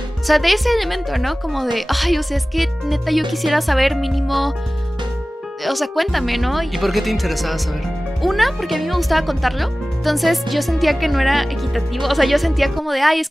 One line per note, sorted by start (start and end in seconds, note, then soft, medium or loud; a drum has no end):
0.00 0.14 F1 loud
0.00 1.60 F4 loud
0.00 2.01 G#4 medium
0.06 closed hi-hat soft
0.17 0.38 F1 loud
0.17 2.29 A#4 medium
0.17 kick loud
0.17 closed hi-hat medium
0.28 closed hi-hat medium
0.39 0.60 F1 loud
0.39 1.11 C5 medium
0.39 closed hi-hat medium
0.61 1.14 F1 loud
0.61 kick loud
0.61 closed hi-hat medium
0.83 2.49 F5 medium
0.83 closed hi-hat medium
0.94 closed hi-hat soft
1.05 1.92 C#5 medium
1.05 closed hi-hat medium
1.15 1.58 F1 loud
1.15 kick medium
1.15 closed hi-hat medium
1.26 closed hi-hat medium
1.49 3.27 D#5 medium
1.49 open hi-hat medium
1.60 closed hi-hat medium
1.70 snare loud
1.81 closed hi-hat soft
1.92 2.03 F1 loud
1.92 2.20 C#5 medium
1.92 kick loud
1.92 closed hi-hat medium
2.03 2.27 F1 loud
2.03 kick medium
2.03 closed hi-hat medium
2.14 2.80 C5 medium
2.14 closed hi-hat medium
2.25 2.36 G1 loud
2.36 2.57 F1 loud
2.36 kick loud
2.36 closed hi-hat medium
2.58 2.90 A#1 loud
2.58 4.33 A#4 medium
2.58 kick loud
2.58 closed hi-hat medium
2.69 closed hi-hat soft
2.80 3.29 C5 medium
2.80 closed hi-hat medium
2.90 3.65 A#2 loud
2.90 kick medium
2.90 closed hi-hat medium
3.01 closed hi-hat medium
3.23 5.15 C#5 medium
3.23 snare loud
3.35 closed hi-hat medium
3.46 snare loud
3.56 closed hi-hat soft
3.67 3.89 A#1 loud
3.67 5.46 D#5 medium
3.67 kick loud
3.67 closed hi-hat medium
3.79 closed hi-hat medium
3.89 4.10 A#1 loud
3.89 5.56 F5 loud
3.89 closed hi-hat medium
4.11 4.64 A#1 loud
4.11 kick loud
4.11 closed hi-hat medium
4.33 4.98 A#4 medium
4.33 closed hi-hat medium
4.44 closed hi-hat soft
4.55 5.42 G#4 medium
4.55 closed hi-hat medium
4.66 5.21 A#1 loud
4.66 kick medium
4.66 closed hi-hat medium
4.77 closed hi-hat medium
4.84 closed hi-hat medium
4.92 closed hi-hat soft
4.99 7.11 A#4 medium
4.99 snare medium
4.99 open hi-hat medium
5.10 closed hi-hat medium
5.43 5.70 G#4 medium
5.64 6.30 G4 medium
6.08 6.40 F1 loud
6.08 6.29 F2 loud
6.08 9.55 F3 medium
6.08 9.55 G#3 medium
6.08 9.55 D#4 medium
6.08 8.61 F4 loud
6.08 kick loud
6.08 crash loud
6.19 closed hi-hat soft
6.30 6.94 F2 medium
6.30 6.80 G4 medium
6.30 closed hi-hat medium
6.41 7.15 F1 loud
6.41 kick medium
6.41 closed hi-hat medium
6.52 7.62 F3 loud
6.52 closed hi-hat medium
6.74 9.02 G#4 medium
6.74 7.80 F5 loud
6.74 snare medium
6.85 closed hi-hat medium
6.96 7.17 F2 medium
6.96 snare loud
7.07 closed hi-hat soft
7.18 7.39 F1 loud
7.18 7.82 F2 medium
7.18 9.30 A#4 medium
7.18 kick loud
7.18 closed hi-hat medium
7.29 closed hi-hat medium
7.40 7.61 F1 loud
7.40 8.49 D#3 medium
7.40 8.12 C5 medium
7.40 closed hi-hat medium
7.61 8.14 F1 loud
7.61 kick loud
7.61 closed hi-hat medium
7.84 8.04 F2 loud
7.84 9.50 F5 medium
7.84 closed hi-hat medium
7.95 closed hi-hat medium
8.06 8.70 F2 medium
8.06 8.93 C#5 medium
8.06 closed hi-hat medium
8.16 8.59 F1 loud
8.16 kick medium
8.16 closed hi-hat medium
8.27 9.37 F3 medium
8.27 closed hi-hat medium
8.49 9.55 D#5 loud
8.49 10.28 D#5 medium
8.49 open hi-hat medium
8.60 closed hi-hat medium
8.71 8.92 F2 medium
8.71 snare loud
8.82 closed hi-hat soft
8.93 9.04 F1 loud
8.93 9.59 F2 medium
8.93 9.21 C#5 medium
8.93 kick loud
8.93 closed hi-hat medium
9.04 9.27 F1 loud
9.04 kick medium
9.04 closed hi-hat medium
9.15 9.59 D#3 loud
9.15 9.80 C5 medium
9.15 closed hi-hat medium
9.26 9.36 G1 loud
9.37 9.58 F1 loud
9.37 kick loud
9.37 closed hi-hat medium
9.59 9.90 A#1 loud
9.59 9.79 A#2 medium
9.59 12.79 A#3 medium
9.59 12.79 C#4 medium
9.59 12.79 F4 medium
9.59 11.34 A#4 medium
9.59 kick loud
9.59 closed hi-hat medium
9.70 closed hi-hat medium
9.81 10.45 A#2 medium
9.81 10.30 C5 medium
9.81 closed hi-hat medium
9.91 10.65 A#2 loud
9.91 kick medium
9.91 closed hi-hat medium
10.02 11.12 F3 medium
10.02 closed hi-hat medium
10.24 12.15 C#5 medium
10.24 11.30 C#5 loud
10.24 snare loud
10.36 closed hi-hat medium
10.46 10.67 A#2 medium
10.46 snare loud
10.57 closed hi-hat soft
10.68 10.89 A#1 loud
10.68 11.32 A#2 medium
10.68 12.47 D#5 medium
10.68 kick loud
10.68 closed hi-hat medium
10.80 closed hi-hat medium
10.90 11.11 A#1 loud
10.90 12.00 C#3 medium
10.90 12.56 F5 loud
10.90 closed hi-hat medium
11.12 11.65 A#1 loud
11.12 kick loud
11.12 closed hi-hat medium
11.34 11.54 A#2 loud
11.34 11.99 A#4 loud
11.34 closed hi-hat medium
11.45 closed hi-hat medium
11.56 12.20 A#2 medium
11.56 12.43 G#4 medium
11.56 closed hi-hat medium
11.66 12.12 A#1 loud
11.66 kick medium
11.66 closed hi-hat medium
11.78 12.79 F3 medium
11.78 closed hi-hat medium
11.85 closed hi-hat medium
11.92 closed hi-hat soft
11.99 12.79 A#4 medium
11.99 12.61 C#5 medium
11.99 snare loud
11.99 open hi-hat medium
12.11 12.42 G#1 loud
12.11 closed hi-hat medium
12.21 12.42 A#2 loud
12.21 snare loud
12.32 closed hi-hat medium
12.43 12.54 A#1 loud
12.43 12.79 A#2 medium
12.43 12.71 G#4 medium
12.43 kick loud
12.43 closed hi-hat medium
12.54 12.79 G#1 loud
12.54 kick medium
12.54 closed hi-hat medium
12.65 12.79 C#3 medium
12.65 12.79 G4 medium
12.65 closed hi-hat medium
12.71 closed hi-hat medium